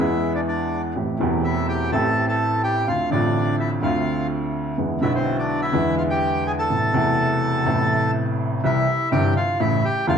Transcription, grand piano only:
0.00 E2 E3 G#3 B3 G#4
0.96 A1 A2 E3 A3 C4 G4
1.19 E1 E2 E3 A3 C4
1.23 G4
1.91 A1 A2 E3 A3 C4
1.95 G4
2.88 D2 D3 A3 C4 F4
3.10 A1 A2 D3 A3 C4
3.14 F4
3.81 D2 D3 A3 C4
3.85 F4
4.78 E2 D3 E3 G#3 B3 E4
5.01 B1 B2 D3 G#3 B3
5.05 E4
5.72 E2 D3 E3 G#3 B3 E4
6.70 A1 A2 C3 A3 B3 E4
6.92 E1 E2 C3 A3 B3
6.96 E4
7.64 A1 A2 C3 A3 B3
7.68 E4
8.63 C2 C3 E3 G3 E4
9.12 G1 G2 C3 E3 G3 E4
9.59 A1 A2 C#3 E3 A3 E4
10.07 E1 E2 C#3 E3 A3 E4

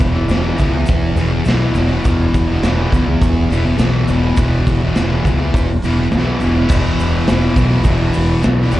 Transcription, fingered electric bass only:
0.00 E1
0.27 E1
0.60 C#2
0.89 E1
1.15 E1
1.44 B1
1.74 E1
2.06 E1
2.34 E1
2.62 E1
2.92 C#2
3.21 E1
3.51 E1
3.79 B1
4.08 E1
4.37 E1
4.66 E1
4.97 E1
5.25 C#2
5.53 E1
5.84 E1
6.14 B1
6.42 E1
6.69 E1
7.00 E1
7.29 E1
7.56 B1
7.84 E1
8.16 E1
8.44 B1
8.72 F1

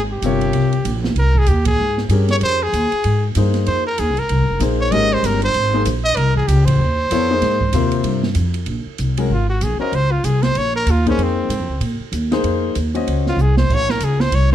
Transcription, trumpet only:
0.12 G4
1.19 A#4
1.38 G#4
1.48 G4
1.67 G#4
2.31 C#5
2.43 C5
2.63 G#4
3.67 C5
3.87 A#4
4.00 G#4
4.19 A#4
4.81 C#5
4.92 D#5
5.13 C5
5.26 A#4
5.44 C5
6.04 D#5
6.17 A#4
6.37 G#4
6.48 G4
6.65 C5
9.33 F4
9.50 F#4
9.63 G#4
9.81 A#4
9.95 C5
10.12 F4
10.25 G#4
10.43 C5
10.58 C#5
10.76 A#4
10.91 F4
11.10 C#4
11.23 C4
13.28 F4
13.42 G#4
13.58 C5
13.75 C#5
13.91 A#4
14.04 G#4
14.21 C5
14.35 C#5

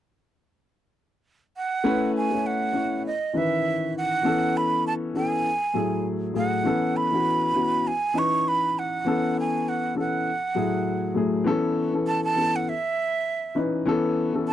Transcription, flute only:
1.57 F#5
2.17 G#5
2.46 F#5
3.06 D#5
3.38 E5
3.98 F#5
4.57 B5
4.87 A5
5.17 G#5
6.37 F#5
6.97 B5
7.87 G#5
8.18 C#6
8.48 B5
8.79 F#5
9.40 G#5
9.69 F#5
9.99 F#5
12.07 A5
12.24 A5
12.56 F#5
12.69 E5
14.48 A5

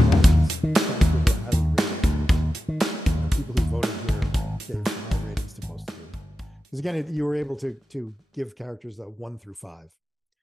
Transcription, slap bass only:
0.00 D2
0.24 D#2
0.63 D#3
1.01 D#2
1.53 D#2
2.04 D2
2.29 D#2
2.68 D#3
3.06 D#2
3.58 D#2
4.09 G1
4.35 G#1
4.74 G#2
5.11 G#1
5.63 G#1
6.14 G1
6.39 G#1
6.79 G#2
7.17 G#1
7.68 G#1
8.19 G1

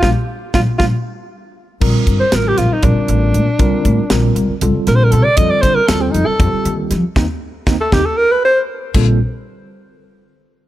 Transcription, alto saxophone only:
0.04 F4
0.55 F4
0.78 F4
2.20 C5
2.35 A#4
2.48 G4
2.58 F4
2.73 D#4
2.84 D4
4.88 A#4
4.95 C5
5.04 A#4
5.12 A4
5.24 D5
5.37 D#5
5.50 D5
5.61 C5
5.75 A#4
5.88 A4
6.01 C4
6.11 D#4
6.26 A4
7.81 A4
7.93 G4
8.05 A4
8.17 A#4
8.32 B4
8.45 C5

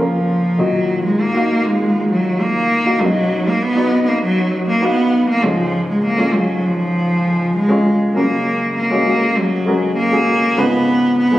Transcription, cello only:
0.00 F3
0.60 F#3
1.05 G#3
1.21 A#3
1.66 G#3
2.12 F#3
2.41 A#3
3.02 F#3
3.48 A#3
3.63 B3
4.04 B3
4.08 A#3
4.23 F#3
4.69 A#3
4.84 B3
5.30 A#3
5.45 F3
5.90 G#3
6.05 A#3
6.35 F#3
6.66 F3
7.56 G#3
8.17 A#3
8.78 A#3
9.38 F#3
9.98 A#3
10.58 B3
11.18 B3

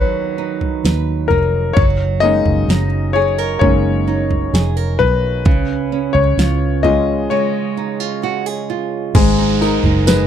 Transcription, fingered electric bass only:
Already playing: D#2
0.85 D#2
1.30 F1
1.76 F#1
2.46 F#1
2.68 F#1
3.61 F#1
4.53 F1
5.00 B1
5.46 C#2
6.15 C#2
6.37 C#2
9.15 G#1
9.83 F#1

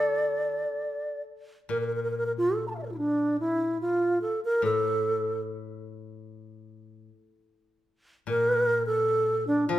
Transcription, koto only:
Already playing: D3 A3 D4 E4 A4
1.69 A#2
4.62 A2
8.27 A#2
9.69 F3

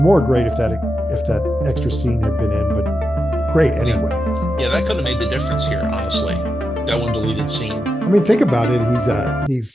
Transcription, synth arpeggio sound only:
0.04 D3
0.20 A3
0.36 C4
0.51 A3
0.67 F3
0.82 A3
0.98 G3
1.14 A4
1.29 D3
1.45 F4
1.61 D3
1.76 D3
1.92 D3
2.07 A3
2.23 C4
2.39 A3
2.55 F3
2.70 A3
2.86 G3
3.01 A4
3.17 D3
3.33 F4
3.48 D3
3.64 D3
3.80 D3
3.95 A3
4.11 C4
4.26 A3
4.42 F3
4.58 A3
4.73 G3
4.89 A4
5.04 D3
5.20 F4
5.36 D3
5.51 D3
5.67 D3
5.83 A3
5.98 C4
6.14 A3
6.30 F3
6.45 A3
6.61 G3
6.76 A4
6.92 D3
7.08 F4
7.23 D3
7.39 D3
7.55 D3
7.70 A3
7.86 C4
8.01 A3
8.17 F3
8.33 A3
8.48 G3
8.64 D4
8.79 D3
8.95 F4
9.11 D3
9.26 D3
9.42 D3

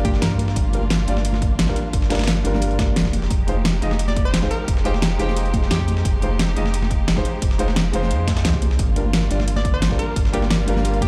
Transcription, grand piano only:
Already playing: G3 D4 F4 A#4
0.73 G3 D4 F4 A#4
1.07 G3 D4 F4 D5
1.67 G3 D4 F4 A#4
2.10 G3 D4 F4 A#4
2.43 G3 D4 F4 A#4
3.47 G#3 D#4 F4 C5
3.81 G#3 D#4 F4 D#5
4.41 G#3 D#4 F4 C5
4.84 G#3 D#4 F4 C5
5.18 G#3 D#4 F4 C5
6.21 G#3 D#4 F4 C5
6.56 G#3 D#4 F4 D#5
7.16 G#3 D#4 F4 C5
7.58 G#3 D#4 F4 C5
7.92 G#3 D#4 F4 C5
8.96 G3 D4 F4 A#4
9.30 G3 D4 F4 D5
9.90 G3 D4 F4 A#4
10.32 G3 D4 F4 A#4
10.66 G3 D4 F4 A#4

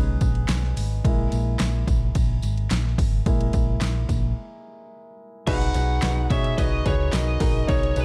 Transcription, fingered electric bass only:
Already playing: B1
0.21 A#1
0.49 B1
0.77 G#1
1.05 A#1
1.33 A#1
1.61 A#1
1.87 A#1
2.15 A#1
2.43 G#1
2.71 A#1
2.98 G#1
3.26 A#1
3.54 A#1
3.81 A#1
4.09 A#1
5.47 B1
5.75 B1
6.03 B1
6.31 B2
6.58 B1
6.86 C#2
7.13 B1
7.41 A#1
7.69 B1
7.96 B1

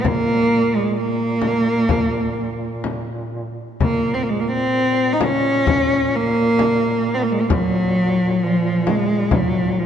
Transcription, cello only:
0.01 C4
0.07 A#3
0.75 G#3
0.97 A#3
3.82 A#3
4.14 C4
4.23 A#3
4.29 G#3
4.40 A#3
4.52 C4
5.13 D#4
5.23 C#4
6.15 A#3
7.14 C4
7.23 A#3
7.32 G#3
7.41 A#3
7.52 F#3
8.43 F3
8.88 G#3
9.34 F#3
9.79 F3

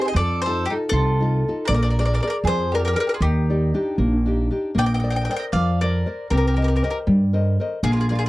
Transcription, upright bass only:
0.15 F2
0.92 C2
1.69 A#1
2.44 F2
3.21 D#2
3.98 A#1
4.75 A#1
5.53 F2
6.31 C2
7.07 G2
7.83 A#1

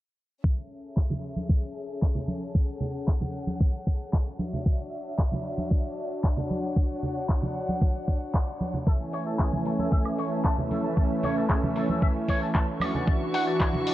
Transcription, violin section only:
0.44 C#4 G#4 A4 E5
2.55 F#5
4.39 D4 F#4 C#5 E5
6.50 F#5
8.87 A3 C#5 E5
12.81 F#4 E5 C#6

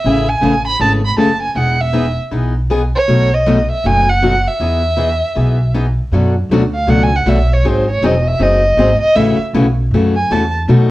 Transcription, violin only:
Already playing: E5
0.28 G#5
0.67 B5
0.81 A5
1.05 B5
1.19 A5
1.42 G#5
1.58 F#5
1.81 E5
2.96 C#5
3.34 D#5
3.72 E5
3.86 G#5
4.09 F#5
4.48 E5
6.75 F5
6.90 F#5
7.03 G#5
7.16 F#5
7.29 E5
7.53 C#5
7.68 C5
7.91 C#5
8.06 D#5
8.28 E5
8.43 D#5
9.02 D#5
9.16 E5
10.16 G#5
10.32 A5

